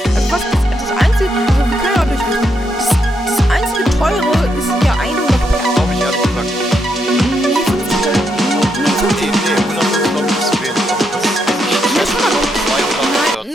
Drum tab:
CC |x---------------|----------------|----------------|----------------|
HH |----------------|----------------|----------------|x-x-x-x-x-x-x-x-|
SH |----------------|----------------|----------------|----------------|
SD |o---o---o---o---|o---o---o---o---|o---o---o---o---|o---o---o---o---|
BD |o---o---o---o---|o---o---o---o---|o---o---o---o---|o---o---o---o---|

CC |----------------|----------------|----------------|
HH |x-o-x-o-x-o-x-o-|x-o-x-o-x-o-x-o-|x-o-x-o-x-o-x-o-|
SH |xxxxxxxxxxxxxxxx|xxxxxxxxxxxxxxxx|xxxxxxxxxxxxxxxx|
SD |o-o-o-o-o-o-o-o-|o-o-o-o-o-o-o-o-|oooooooooooooooo|
BD |o---o---o---o---|o---o---o---o---|o---o---o---o---|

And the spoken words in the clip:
Also was das, das einzige, also wir können ja mal durchrechnen. Das, das einzige teure ist ja eigentlich noch per. Glaube ich ehrlich gesagt nicht. Nee, 50 glaube ich. Nee, 50. Nee, nee, nee, 150 glaube ich ist zu wenig. Also das, also ich Nee, schätze mal. schon 200 Nein, aufwärts.